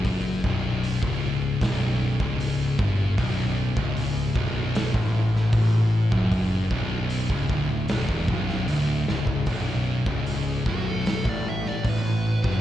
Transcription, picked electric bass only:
X:1
M:4/4
L:1/16
Q:1/4=76
K:Bm
V:1 name="Picked electric bass" clef=bass
F,,,2 B,,,,3 C,,,3 B,,,,3 C,,,3 G,,,2 | B,,,,3 C,,,3 B,,,,3 A,,,3 A,,,3 F,,,- | F,,,2 B,,,,3 C,,, D,,,2 B,,,, E,,, B,,,,2 D,,,2 C,,,2 | B,,,,3 C,,,3 B,,,,3 A,,,3 A,,,3 F,,, |]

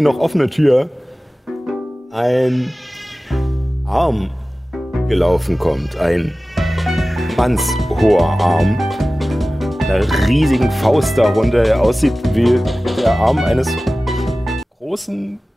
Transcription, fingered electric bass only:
X:1
M:4/4
L:1/8
Q:1/4=148
K:Em
V:1 name="Fingered electric bass" clef=bass
z8 | z8 | C,,8 | B,,,8 |
E,,4 B,,,4 | G,,4 D,,4 | C,,4 G,,4 | B,,,4 F,,4 |
E,,4 B,,,4 |]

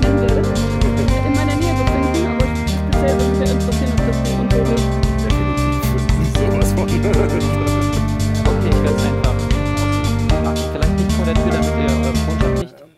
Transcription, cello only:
X:1
M:4/4
L:1/16
Q:"Swing 16ths" 1/4=114
K:Gm
V:1 name="Cello"
G,4 B,4 C4 C4 | B,4 G,2 G,6 A,4 | G,3 B, A,4 D4 A,4 | G,4 B,4 D4 A,4 |
G,4 B,4 D4 B,3 z | z2 G,2 A,4 B,4 A,4 |]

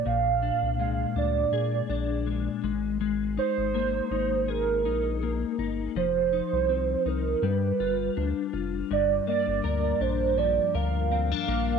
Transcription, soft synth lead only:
X:1
M:4/4
L:1/8
Q:"Swing 16ths" 1/4=81
K:Gphr
V:1 name="Soft synth lead"
f2 f d4 z | z c3 B3 z | c3 B =B3 z | d d2 c d f f2 |]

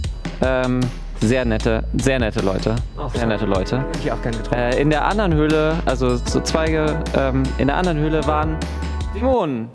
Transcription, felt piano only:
X:1
M:4/4
L:1/16
Q:1/4=77
K:Ddor
V:1 name="Felt piano"
z16 | [^G,DEB]3 [G,DEB]12- [G,DEB] | [A,D^FB]3 [A,DFB]6- [A,DFB] [A,DFB]6 |]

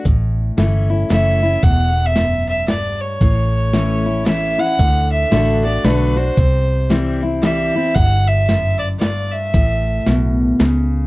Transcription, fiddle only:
X:1
M:3/4
L:1/16
Q:"Swing" 1/4=114
K:D
V:1 name="Fiddle"
z8 e4 | f3 e3 e2 d2 c2- | c8 e2 f2- | f2 e4 d2 B2 =c2- |
=c4 z4 e4 | f2 e4 d2 d2 e2- | e4 z8 |]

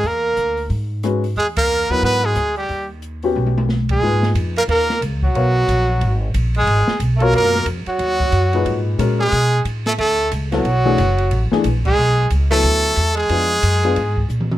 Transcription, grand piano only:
X:1
M:4/4
L:1/8
Q:"Swing" 1/4=181
K:Ebphr
V:1 name="Grand piano"
z6 [A,DGc] z | z3 [G,CFB]3 z2 | z3 [=B,D^F=G]3 z2 | [K:G#dor] [A,,DGB]4- [A,,DGB] z3 |
[B,Ace]4- [B,Ace] z3 | z3 [B,,EAc]3 z2 | z3 [A,,DGB]3 [G,CFA]2 | z6 z [F,B,=E=A] |
z [=E,=A,=DG] z3 [E,A,DG] z2 | z3 [F,B,=E=A]3 z2 | [B,=DEG] z2 [B,DEG] z4 |]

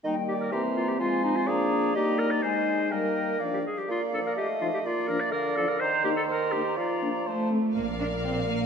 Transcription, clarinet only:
X:1
M:2/4
L:1/16
Q:1/4=125
K:Eb
V:1 name="Clarinet"
E2 G B G2 F G | F2 E F A4 | G2 B d c4 | B4 z G A G |
[K:Bb] F2 A B G2 F G | F2 B d B2 A B | c2 G A B2 G2 | F4 z4 |
z8 |]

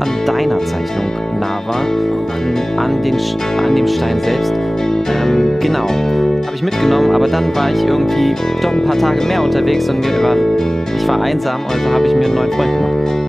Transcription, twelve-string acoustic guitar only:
X:1
M:6/8
L:1/8
Q:3/8=72
K:A
V:1 name="Twelve-string acoustic guitar"
[A,,E,A,CEA]2 [A,CEA] [A,,E,A,CEA]2 [A,CEA] | [A,,E,A,CEA]2 [A,CEA] [A,,E,A,CEA]2 [A,CEA] | [A,,E,A,CEA]2 [A,CEA] [A,,E,A,CEA]2 [A,CEA] | [D,F,A,FA]2 [F,A,FA] [D,F,A,FA]2 [A,FA] |
[A,,E,A,CEA]2 [A,CEA] [A,,E,A,CEA]2 [A,CEA] | [E,A,EB]2 [E,A,EB] [E,A,EB]2 [A,EB] | [A,,E,A,CEA]2 [A,CEA] [A,,E,A,CEA]2 [A,CEA] | [D,A,DFA]2 [A,DFA] [D,A,DFA]2 [DFA] |]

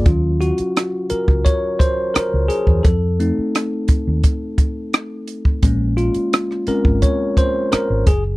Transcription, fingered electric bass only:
X:1
M:4/4
L:1/16
Q:1/4=86
K:Ebdor
V:1 name="Fingered electric bass" clef=bass
E,,3 z4 D,, z4 z D,, z _F,, | F,,3 z4 E,, z8 | B,,,3 z4 A,,, z4 z A,,, G,,,2 |]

